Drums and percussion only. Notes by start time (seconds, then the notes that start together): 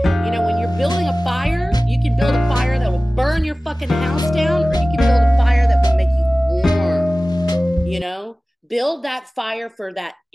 0.05 brush sweep
0.89 snare, hi-hat pedal
1.73 brush sweep, snare
2.55 snare, hi-hat pedal
3.36 brush sweep
4.17 snare, hi-hat pedal
4.73 snare
5.01 brush sweep, snare
5.83 snare, hi-hat pedal
6.66 brush sweep, snare
7.48 snare, hi-hat pedal